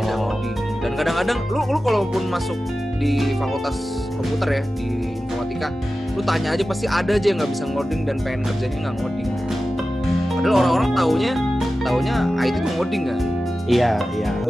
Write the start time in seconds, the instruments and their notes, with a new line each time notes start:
Already playing: steel-string acoustic guitar G#3 C#4 F4, clean electric guitar C#5
0.02 upright bass G#1, steel-string acoustic guitar A#4, snare, clap, shaker
0.17 shaker
0.29 steel-string acoustic guitar F4, clean electric guitar C5, kick
0.43 shaker
0.56 upright bass G#1, steel-string acoustic guitar C#4, clean electric guitar A#4, kick, shaker
0.69 shaker
0.81 steel-string acoustic guitar F4, clean electric guitar G#4, kick
0.96 shaker
1.08 steel-string acoustic guitar A#4, snare, clap, shaker
1.23 shaker
1.35 upright bass G#1, steel-string acoustic guitar G#2, clean electric guitar C5, kick
1.49 shaker
1.61 steel-string acoustic guitar G#2, shaker
1.75 shaker
1.86 steel-string acoustic guitar C4, clean electric guitar A#4, shaker
2.00 upright bass A1, shaker
2.13 steel-string acoustic guitar F4, snare, clap, shaker
2.27 shaker
2.40 upright bass G#1, steel-string acoustic guitar C4, clean electric guitar A4, kick, clap
2.53 shaker
2.66 clean electric guitar F4, kick, shaker
2.79 shaker
2.93 upright bass G#1, steel-string acoustic guitar C4, kick
3.05 shaker
3.18 steel-string acoustic guitar F4, clean electric guitar G4, snare, clap, shaker
3.33 shaker
3.45 upright bass D#2, steel-string acoustic guitar C4, clean electric guitar A4
3.58 shaker
3.71 upright bass G#1, steel-string acoustic guitar G#2, kick, shaker
3.84 shaker
3.98 steel-string acoustic guitar C4, kick
4.11 upright bass G#1, shaker
4.23 upright bass G#1, steel-string acoustic guitar F4, snare, clap, shaker
4.37 shaker
4.50 steel-string acoustic guitar C4, kick
4.63 shaker
4.76 upright bass G#1, kick, shaker
4.89 shaker
5.02 steel-string acoustic guitar C4, kick, shaker
5.15 shaker
5.29 steel-string acoustic guitar F4, snare, clap
5.55 upright bass D#2, steel-string acoustic guitar C4, mid tom
5.69 floor tom
5.82 upright bass G#1, steel-string acoustic guitar G#2, kick, crash
6.08 steel-string acoustic guitar G#3, kick, shaker
6.21 upright bass G#1, snare
6.34 steel-string acoustic guitar F4, snare, clap, shaker
6.60 upright bass G#1, steel-string acoustic guitar C4, shaker
6.87 steel-string acoustic guitar G#3, kick, shaker
7.13 upright bass A1, steel-string acoustic guitar C4, kick, shaker
7.39 steel-string acoustic guitar F4, snare, clap, shaker
7.66 upright bass D#2, steel-string acoustic guitar G#3, shaker
7.79 shaker
7.91 upright bass G#1, kick, shaker
8.18 steel-string acoustic guitar G#3, kick, shaker
8.32 upright bass G#1
8.45 steel-string acoustic guitar F4, snare, clap, shaker
8.71 upright bass G#1, steel-string acoustic guitar C4, kick, shaker
8.98 steel-string acoustic guitar G#3, kick, shaker
9.24 upright bass G1, steel-string acoustic guitar C4, kick, shaker
9.37 shaker
9.50 steel-string acoustic guitar F4, snare, clap, shaker
9.77 upright bass C2, steel-string acoustic guitar G#3, clean electric guitar C5, shaker
10.03 upright bass F2, steel-string acoustic guitar F2 G4, kick, crash
10.30 steel-string acoustic guitar C4, clean electric guitar A#4, shaker
10.55 steel-string acoustic guitar F4, clean electric guitar C5, snare, clap, shaker
10.82 upright bass F2, clean electric guitar G#4, kick, shaker
10.97 shaker
11.09 steel-string acoustic guitar G#3, shaker
11.35 upright bass C2, steel-string acoustic guitar F4, clean electric guitar G#4, shaker
11.61 steel-string acoustic guitar G4, clean electric guitar A#4, snare, clap, shaker
11.81 clean electric guitar A#4
11.87 upright bass C2, steel-string acoustic guitar F4, clean electric guitar G#4, shaker
12.01 shaker
12.14 upright bass F2, steel-string acoustic guitar F2 G4, kick, shaker
12.40 steel-string acoustic guitar C4, clean electric guitar G#4, shaker
12.53 upright bass F2, clean electric guitar F4
12.66 steel-string acoustic guitar F4, snare, clap, shaker
12.93 steel-string acoustic guitar G4, shaker
13.19 upright bass F2, steel-string acoustic guitar G#3, kick, shaker
13.46 steel-string acoustic guitar F4, shaker
13.59 shaker
13.72 steel-string acoustic guitar G4, snare, clap, shaker
13.99 steel-string acoustic guitar F4, clean electric guitar C5, shaker
14.12 shaker
14.24 upright bass G#1, steel-string acoustic guitar G#3 A#4, kick, shaker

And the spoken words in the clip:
tidak ngoding. Dan kadang-kadang lu lu kalaupun masuk di fakultas komputer ya di informatika, lu tanya aja pasti ada aja yang nggak bisa ngoding dan pengen kerjanya nggak ngoding gitu loh. Padahal orang-orang Oh. taunya taunya IT tuh ngoding kan. Iya, iya. Hmm.